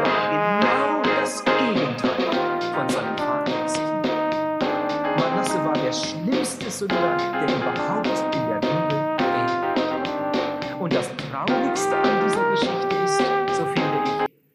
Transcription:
Already playing: D#5 G#5 C6 D#6
0.04 G#1 G#2 D#3 G#3 C4 D#4 G#4 C5, kick, snare, crash
0.61 G#1 G#2 D#3 C4 D#4 G#4 C5, kick, snare
1.04 G#1 D#3 C4 D#4 G#4 C5, kick, snare
1.46 G#1 D#3 C4 D#4 G#4 C5, kick, snare, crash
1.75 snare
2.04 snare
2.18 snare
2.27 E4
2.32 D#2 D#3 D#4 F4 G4, kick, snare, closed hi-hat
2.61 A#1, closed hi-hat
2.74 D#4 F4 G4
2.89 D#2, snare, closed hi-hat
3.02 D#4 F4 G4
3.17 D4, kick, closed hi-hat
3.32 D2
3.46 A#1 D#4, kick, snare, closed hi-hat
3.74 D#3, kick, closed hi-hat
4.04 D#2, snare, closed hi-hat
4.08 D#4
4.32 G1, kick, closed hi-hat
4.60 G#1 G#2 D#3 C4 D4 G#4, kick, snare, closed hi-hat
4.89 D#2, closed hi-hat
5.04 C4 D#4 G#4
5.18 C2 C4, snare, closed hi-hat
5.31 C4 D#4 G#4
5.46 D#4, kick, closed hi-hat
5.61 D2
5.75 D#2, kick, snare, closed hi-hat
6.03 G#2, kick, closed hi-hat
6.32 F1, snare, closed hi-hat
6.61 G1, kick, snare, closed hi-hat
6.89 F1 C4 F4 G#4, kick, snare, closed hi-hat
7.19 C2, closed hi-hat
7.33 C4 F4 G#4
7.47 F2, snare, closed hi-hat
7.61 C4 F4 G#4
7.76 D4, kick, closed hi-hat
7.90 D2
8.04 C2 D#4, kick, snare, closed hi-hat
8.32 F2, kick, closed hi-hat
8.61 F1 D#4, snare, closed hi-hat
8.90 A#1, kick, closed hi-hat
9.18 C2 C3 C4 D#4 F4 G4, kick, snare, closed hi-hat
9.47 G1, closed hi-hat
9.62 C4 D#4 G4
9.75 F1 D#4, snare, closed hi-hat
9.91 D#3 C4 G4
9.99 C#4
10.04 D4, kick, closed hi-hat
10.19 G1
10.33 G1, snare, closed hi-hat
10.62 C3, kick, closed hi-hat
10.91 C2, snare, closed hi-hat
11.19 D2, kick, snare, closed hi-hat
11.48 D#2 D#3 D#4 F4 G4, kick, snare, closed hi-hat
11.75 A#1 G4, closed hi-hat
11.91 D#4 F4 G4
12.04 D#2, snare, closed hi-hat
12.20 D#4 F4 G4
12.33 A#4, kick, closed hi-hat
12.47 D2
12.62 A#1, kick, snare, closed hi-hat
12.66 G4
12.90 D#3, kick, closed hi-hat
13.19 D#2, snare, closed hi-hat
13.48 G1, kick, snare, closed hi-hat
13.76 G#1 G#2 C4 D#4 G#4, kick, snare, closed hi-hat
14.05 D#2, closed hi-hat
14.19 C4 D#4 G#4

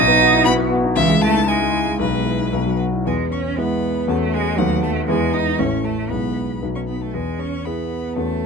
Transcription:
Already playing: B1 D#4 D#6
0.08 B3
0.20 F#4
0.33 E4
0.45 B3 F#4 B5
0.58 B3
0.70 F#4
0.83 D#4
0.95 C#2 E3 E5
1.09 G#3
1.21 A3 E4 A5
1.34 D#4
1.47 G#3 E4 G#5
1.60 G#3
1.73 E4
1.86 G#3
1.99 B1 B2 B4
2.13 G#3
2.26 E4
2.39 D#4
2.53 B1
2.66 F#3
2.80 F#4
2.93 E4
3.06 E2 G#3 G#5
3.32 C#4 C#6
3.57 G#3 B3 E4 B5
4.08 E2 A3 C#4 F#4 A5
4.33 G#3 G#5
4.58 D#2 F#3 A3 B3 F#4 F#5
4.83 A3 A5
5.08 E2 G#3 B3 E4 G#5
5.33 D#4 D#6
5.59 A1 A3 C#4 E4 C#6
5.84 A3 A5
6.10 B1 G#3 B3 E4 G#4 B5
6.62 B1 B3 D#4 F#4
6.75 C#4 C#6
6.88 B3 B5
7.01 A3 A5
7.14 E2 G#3 G#5
7.39 C#4 C#6
7.65 B3 E4 G#4 B5
8.16 E2 A3 C#4 F#4 A4 A5

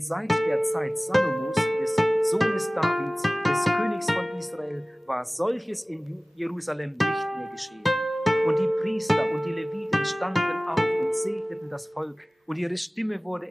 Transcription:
0.30 A4
1.14 C5
1.57 A4
1.98 A4
2.41 G4
2.83 F4
3.24 G4
3.45 F4
3.66 F4
4.08 A#4
7.00 G4
7.85 C5
8.26 A4
9.10 A4
9.93 G4
10.36 F4
10.77 A4

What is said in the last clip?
seit der Zeit Salomos, des Sohnes Davids, des Königs von Israel, war solches in Jerusalem nicht mehr geschehen. Und die Priester und die Leviten standen auf und segneten das Volk, und ihre Stimme wurde